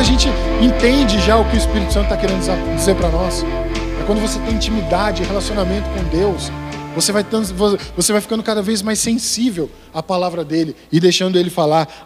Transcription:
Already playing: C4 D4 A4 A5
0.05 F1 F3 C4 E4 A4 E5 C6, kick, ride
0.43 E4
0.80 A4, snare, ride, tambourine
1.16 C2 C4 E4 A4
1.21 C4
1.53 F3 C4 E4, kick, ride
1.58 A4
1.91 F1 A4, kick
2.27 F3 C4 E4, snare, ride, tambourine
2.32 A4
2.65 G1 E4
3.01 F1 F3 C4 E4 A4, kick, ride
3.38 E4
3.75 A4, snare, ride, tambourine
4.12 C4 E4 A4
4.17 C4
4.49 F1 F3 C4 E4, kick, ride
4.54 A4
4.87 A4
5.23 F3 C4 E4, snare, ride, tambourine
5.28 A4
5.61 C2 E4
5.96 D2 D3 F3 A4 D5 F5, kick, ride
6.01 C4 D4 A4
6.35 D4
6.72 A4, snare, ride, tambourine
7.09 A1 C4
7.46 F3 C4 D4, kick, ride
7.50 A4
7.83 D2 A4, kick
8.21 C4 D4 A4, snare, ride, tambourine
8.58 E2 D4
8.93 F2 F3 C4 E5 A5, kick, ride
8.98 E4 A4
9.33 E4
9.68 A4, snare, ride, tambourine
10.06 C4
10.41 F2 F3 C4 E4, kick, ride
10.46 A4
10.80 A4
11.17 C4 E4 A4, snare, ride, tambourine
11.53 E2 E4

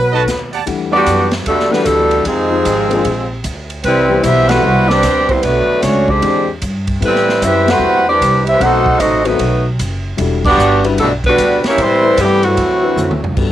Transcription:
Already playing: B1 F#3 B3 B4
0.12 F#3 B3 D#4 F#4 A4 B4 D#5 A5
0.27 D#2, snare, closed hi-hat
0.53 G4 D5 F#5 A5, open hi-hat
0.66 E2 E3 G3 A3 D4 F#5, kick, ride
0.92 G3 B3 D4 F#4 G4 D5
1.06 F#2, kick, hi-hat pedal, ride
1.31 snare, ride
1.46 E2 B2 D3 G3 A3 D4 F#4 A4, kick, ride
1.60 snare
1.71 D3 E3 G3 A3 B3 D4 F#4 A4 B4, snare
1.85 D2 B2 D3 G3 A3 D4 F#4 A4, kick, hi-hat pedal, ride
2.11 ride
2.25 F2 C3 D#3 F3 G#3 C4 D#4 G#4, kick, ride
2.50 F3 G#3 C4 D#4 G#4
2.65 G#1, kick, hi-hat pedal, ride
2.90 F3 A#3 C4 D4 G#4, ride
3.05 A#1, kick, ride
3.44 D2, kick, hi-hat pedal, ride
3.70 ride
3.84 C2 E3 G3 C4 E4 B4, kick, ride
4.09 E3 G3 B3 C4 G4
4.23 B1 G3 B3 C4 E4 G4 B4 E5, kick, hi-hat pedal, ride
4.49 B2 E3 G3 B3 C4 E4 F#4 A4 B4 C5 F#5, snare, ride
4.63 C2
4.89 G3 C4 D4 G4 B4 D5, snare
5.03 D2, kick, snare, hi-hat pedal, ride
5.29 E3 G3 B3 C4 E4 C5, kick, ride
5.43 B1 D3 F#3 A3 B3 D4 F#4 B4, ride
5.67 muted upright bass stroke
5.82 C#2 F#3 A3 C#4 D4 F#4 C#5, kick, snare, hi-hat pedal, ride
6.08 D3 G#3 C4 D4 G4 G#4 D5, kick
6.22 E2 E3 G#3 C4 D4 G4, ride
6.62 G2, kick, hi-hat pedal, ride
6.87 kick, ride
7.00 A2 G3 B3 C4 E4 A4, kick, ride
7.04 E3 G3 C4 E4 B4
7.15 snare
7.29 snare
7.41 F#2 G3 C4 E4 G4 B4 E5, kick, hi-hat pedal, ride
7.66 G3 B3 C4 E4 F#4 A4 B4, snare, ride
7.70 E4 C5 F#5
7.79 E2
8.08 E3 G3 C4 D4 G4 B4 D5
8.21 C2, kick, hi-hat pedal, ride
8.46 G3 C4 E4 G4 B4 E5, ride
8.60 B1 F#3 A3 B3 C4 D#4 F#4 A4 C5 F#5, kick, ride
8.86 kick
8.99 A1 F#3 A3 C4 D#4 F#4 A4 D#5, kick, hi-hat pedal, ride
9.25 D#3 F#3 A3 B3 C4 D#4 F#4 A4 B4, ride
9.39 B1, kick, ride
9.79 F#1, kick, hi-hat pedal, ride
10.17 E1 G3 D4 E4 F#4 A4, kick, ride
10.45 G3 B3 D4 F#4 G4 D5, kick, crash
10.58 G1, hi-hat pedal
10.83 G3 D4 E4 F#4 B4, ride
10.98 B1 B2 D3 G3 A3 D4 F#4 A4, kick, ride
11.24 D3 G3 B3 D4 F#4 B4, kick, ride
11.38 D2, kick, hi-hat pedal, ride
11.63 A#3 C#4 E4 G4 C#5, muted upright bass stroke, snare, ride
11.77 A2 E3 G3 C4, kick, ride
11.82 G3 E4 B4 C5
12.03 A3 C4 E4 G4 B4
12.17 G2 C3 E3 G3 B3, kick, hi-hat pedal, ride
12.22 E3 C4 G4
12.43 A2 C3 E3 F#3 A3 C4 F#4, ride
12.57 D2, kick, ride
12.83 F#3 C4 D4 E4 B4
12.96 F#2, hi-hat pedal, high tom
13.10 D2, high tom
13.23 C2, floor tom
13.36 G2 G3 B3 D4 F#4 A4, kick, crash

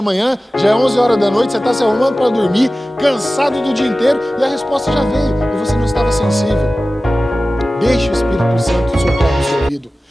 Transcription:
0.54 C#3 C#4 F4 G#4
0.81 C#4 F4 G#4
1.08 C#4 F4 G#4
1.35 C#4 F4 G#4
1.62 C#4 F4 A#4
1.90 C#4 F4 B4
2.16 C#4 F4 G#4
2.43 D#3 D#4 F#4 A#4
2.97 D#4 F#4 G#4
3.24 D#4 F#4 A#4
3.51 D#4 F#4 C#5
3.79 D#4 F#4 A#4
4.06 D#4 F#4 A#4
4.33 C#5 F#5
4.46 D#5 G#5
4.60 F5 A#5
4.74 C#5 F#5
4.87 G#1 G#2 D#4 G#4 B4
5.14 G#1 D#4 G#4 B4
5.41 D#4 G#4 B4
5.68 G#1 D#4 G#4 B4
5.95 G#1 D#4 G#4 B4
6.22 G#2 D#4 G#4 C#5
6.49 G#1 D#4 G#4 B4
6.77 G#1 D#4 G#4 B4
7.04 A#1 A#2 C#4 F4 A#4
7.31 A#1 C#4 F4 C#5
7.58 C#4 F4 G#4
7.85 A#1 C#4 F4 C#5
8.12 A#1 C#4 F4 A#4
8.39 A#2 C#4 F4 C#5 F5
8.54 F#5
8.66 A#1 C#4 F4 C#5 A#5, snare
8.93 A#1 C#4 F4 C#5 C#6, mid tom
9.07 floor tom
9.20 C#2 C#3 C#4 F4 G#4 C#5 A#5, kick, crash
9.47 C#4 F4 G#4 A#4, hi-hat pedal, open hi-hat
9.61 C#2

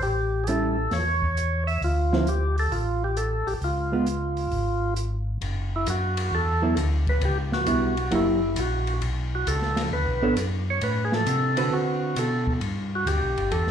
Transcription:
0.02 A1 G4, open hi-hat
0.44 G#4, closed hi-hat
0.48 G3 C#4 E4 A4
0.91 E2 C#5, snare, open hi-hat
1.22 kick
1.37 closed hi-hat
1.67 E5, open hi-hat
1.81 D2 F4, open hi-hat
2.12 D3 F3 C4 E4, snare
2.27 G4, closed hi-hat
2.58 A4, open hi-hat
2.72 A1 F4, open hi-hat
3.04 G4
3.17 A4, closed hi-hat
3.47 A1 G4, open hi-hat
3.61 C#2 F4, open hi-hat
3.92 G#3 B3 F4
4.06 closed hi-hat
4.37 open hi-hat
4.51 G#1, open hi-hat
4.96 closed hi-hat
5.41 F#1, ride
5.76 E4
5.86 F#2 F#4, hi-hat pedal, ride
6.17 ride
6.31 E2 A4
6.62 F#3 B3 E4 A4
6.76 D2, hi-hat pedal, ride
7.07 B4, kick, ride
7.21 C#2 G4, ride
7.52 F#4, snare
7.66 B1 G3 B3 E4, hi-hat pedal, ride
7.97 ride
8.11 F#1 F#3 A#3 E4 G4, ride
8.15 E4
8.56 A#1 F#4, hi-hat pedal, ride
8.87 ride
9.01 B1, ride
9.35 F#4
9.47 C#2 A4, hi-hat pedal, ride
9.62 snare
9.76 snare, ride
9.92 D2 B4
10.06 B1
10.21 A1 B3 D4 A4 C#5
10.36 F#2, hi-hat pedal, ride
10.70 C#5
10.81 A2 B4, ride
11.05 G#4
11.12 A4, snare
11.26 C3, hi-hat pedal, ride
11.57 D3 C4 F#4 B4, ride
11.71 D3 F#4
12.16 B2 A4, hi-hat pedal, ride
12.47 kick
12.61 G2, ride
12.95 F#4
13.06 D2 G4, hi-hat pedal, ride
13.22 B1
13.37 G1, ride
13.51 E2 A4, ride
13.67 snare

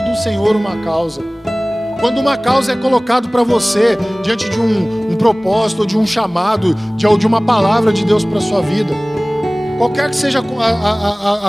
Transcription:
Already playing: E2 C#4 E4 E5
0.18 F#2
0.45 G#3 B4
0.70 E4
0.94 muted steel-string acoustic guitar stroke
1.19 E4
1.45 G#3 E5
1.71 G#4
1.96 A3 E5
2.21 G#3
2.47 G3 B4
2.74 B3
2.98 muted steel-string acoustic guitar stroke
3.25 B3
3.48 G3 D5
3.75 G4
3.99 F#3 D5
4.25 G3
4.41 B4
4.51 A2 A4
4.77 A3
5.02 muted steel-string acoustic guitar stroke
5.28 A3
5.52 E3
5.80 A3
6.03 muted steel-string acoustic guitar stroke
6.56 A2
7.08 E3 G#4
7.59 E3 A4
7.88 G#4
8.10 E3
8.40 F#4
8.62 D3
8.66 G#4
8.92 A4
9.14 A3 G#4
9.43 F#4
9.66 A2
9.91 C#4
10.17 A3
10.44 F#4
10.67 E2

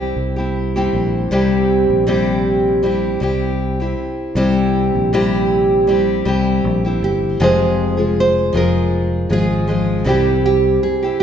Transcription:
Already playing: C2 G3 C4 E4 G4
0.16 C2
0.36 C4 E4 G4
0.76 C3 G3 C4 E4 G4
0.93 A#1
1.31 C2 C3 G3 C4 E4 G4
1.90 A#1
2.07 C3 G3 C4 E4 G4
2.83 G3 C4 E4 G4
3.20 C2 G3 C4 E4 G4
3.80 C4 E4 G4
4.35 C2 C3 G3 C4 E4 G4
4.95 A#1
5.13 C3 G3 C4 E4 G4
5.87 G3 C4 E4 G4
6.25 C2 G3 C4 E4 G4
6.64 A#1
6.85 C4 E4 G4
7.02 G1 G4
7.40 F1 F2 C3 F3 G#3 F4 G#4 C5
7.97 F3 G#3 F4 G#4
8.20 C5
8.53 F1 F3 G#3 F4 G#4
8.57 A#4
9.29 G#1 F3 G#3 F4 G#4
9.67 F3 G#3 F4 G#4
10.04 C2 C3 G3 C4 E4 G4
10.46 G4
10.83 G#4
11.03 C4 E4 G4

